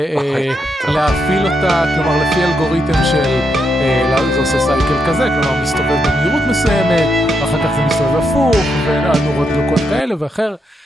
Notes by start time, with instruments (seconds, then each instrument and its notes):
0.49 harmonica C#5
0.84 harmonica B4
0.96 harmonica D5
1.07 fingered electric bass D2, twelve-string acoustic guitar D3 A3 D4 F#4 D5, clean electric guitar D3 A3 D4 F#4, kick, ride
1.12 harmonica F#5
1.40 fingered electric bass D2
1.44 harmonica F#5
1.69 fingered electric bass D2, twelve-string acoustic guitar A3 D4 F#4 D5, cross-stick, ride
2.01 fingered electric bass D2, clean electric guitar D3 A3 D4 F#4
2.05 harmonica A5
2.32 fingered electric bass D2, twelve-string acoustic guitar A3 D4 F#4 D5, cross-stick, ride
2.62 fingered electric bass D2, twelve-string acoustic guitar F#4 D5
2.67 twelve-string acoustic guitar D4
2.93 fingered electric bass C2, clean electric guitar C3 E3 G3 C4 G4, twelve-string acoustic guitar C3 E3, harmonica G5, kick, ride
2.97 twelve-string acoustic guitar G3 C4 E4 C5
3.24 fingered electric bass C2, harmonica E5, ride
3.55 fingered electric bass C2, twelve-string acoustic guitar G3, harmonica E5, cross-stick, ride
3.59 twelve-string acoustic guitar C4 E4 C5
3.87 fingered electric bass C2, clean electric guitar C3 E3 G3 C4 G4
4.03 harmonica D5
4.17 fingered electric bass C2, twelve-string acoustic guitar G3 C4 E4 C5, harmonica C5, cross-stick, ride
4.47 fingered electric bass C#2, twelve-string acoustic guitar G3 C4 E4 C5
4.66 harmonica D5
4.80 fingered electric bass D2, clean electric guitar D3 A3 D4 F#4, twelve-string acoustic guitar D3 A3 D4 F#4 A4, kick, ride
5.12 fingered electric bass D2, harmonica F#5
5.43 fingered electric bass D2, twelve-string acoustic guitar A3 D4 F#4, cross-stick, ride
5.47 twelve-string acoustic guitar A4
5.74 fingered electric bass D2, clean electric guitar D3 A3 D4 F#4, harmonica F#5
5.90 harmonica A5
6.04 fingered electric bass D2, twelve-string acoustic guitar A3 D4 F#4 A4, harmonica F#5, cross-stick, ride
6.38 fingered electric bass G#1
6.66 fingered electric bass A1, twelve-string acoustic guitar A2 E3 A3 C#4 E4 A4, clean electric guitar A2 E3 A3 C#4 E4, harmonica E5, kick, ride
6.98 fingered electric bass A1, ride
7.29 fingered electric bass A1, twelve-string acoustic guitar A3 C#4 E4 A4, cross-stick, ride
7.59 fingered electric bass A1, clean electric guitar A2 E3 A3 C#4 E4
7.91 fingered electric bass A1, twelve-string acoustic guitar A3 C#4 E4 A4, cross-stick, ride
8.23 fingered electric bass E2
8.53 fingered electric bass D2, twelve-string acoustic guitar D3 A3 D4 F#4 A4, clean electric guitar D3, kick, crash
8.85 fingered electric bass D2, clean electric guitar A3
9.14 twelve-string acoustic guitar A3 D4 F#4, clean electric guitar D4, snare, closed hi-hat
9.19 twelve-string acoustic guitar A4
9.46 fingered electric bass D2, clean electric guitar A3, twelve-string acoustic guitar D4 F#4 A4
9.76 fingered electric bass D2, clean electric guitar D3, twelve-string acoustic guitar A3, snare, closed hi-hat
9.81 twelve-string acoustic guitar D4 F#4 A4